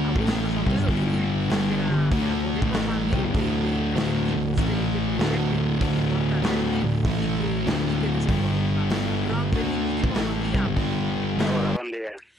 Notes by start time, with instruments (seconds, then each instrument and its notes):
Already playing: tine electric piano D2, distorted electric guitar D3 A3 D4
0.15 tine electric piano A1, distorted electric guitar A2 E3 A3, kick
0.27 snare, open hi-hat
0.66 tine electric piano C2, distorted electric guitar C3 G3, kick
0.77 tine electric piano G1, distorted electric guitar G2 D3
0.88 tine electric piano G1, distorted electric guitar G2 D3 G3, kick, open hi-hat
1.49 tine electric piano G1, distorted electric guitar G2 D3 G3, snare, open hi-hat
1.88 tine electric piano G1, distorted electric guitar G2 D3
2.12 tine electric piano D2, distorted electric guitar D3 A3 D4, kick, open hi-hat
2.62 tine electric piano A1, distorted electric guitar A2 E3 A3, kick
2.73 snare, open hi-hat
3.12 tine electric piano C2, distorted electric guitar C3 G3, kick
3.23 tine electric piano G1, distorted electric guitar G2 D3
3.34 distorted electric guitar D2 A2 D3, tine electric piano D2, kick, open hi-hat
3.95 tine electric piano D2, distorted electric guitar D2 A2 D3, snare, open hi-hat
4.35 distorted electric guitar D2 A2, tine electric piano D2
4.57 tine electric piano A1, distorted electric guitar A2 E3 A3, kick, open hi-hat
5.18 distorted electric guitar D2 A2 D3, tine electric piano D2, snare, open hi-hat
5.80 distorted electric guitar D2 A2 D3, tine electric piano D2, kick, open hi-hat
6.43 tine electric piano D2, distorted electric guitar D2 A2 D3, snare, open hi-hat
6.83 tine electric piano D2, distorted electric guitar D2 A2
7.05 tine electric piano A1, distorted electric guitar A2 E3 A3, kick, open hi-hat
7.66 distorted electric guitar D2 A2 D3, tine electric piano D2, snare, open hi-hat
8.29 tine electric piano G1, distorted electric guitar G2 D3 G3, kick, open hi-hat
8.90 tine electric piano G1, distorted electric guitar G2 D3 G3, snare, open hi-hat
9.30 tine electric piano G1, distorted electric guitar G2 D3
9.52 tine electric piano D2, distorted electric guitar D3 A3 D4, kick, open hi-hat
10.03 tine electric piano A1, distorted electric guitar A2 E3 A3, kick
10.14 snare, open hi-hat
10.54 tine electric piano C2, distorted electric guitar C3 G3, kick
10.65 tine electric piano G1, distorted electric guitar G2 D3
10.77 tine electric piano G1, distorted electric guitar G2 D3 G3, kick, open hi-hat
11.38 tine electric piano G1, distorted electric guitar G2 D3 G3, snare, open hi-hat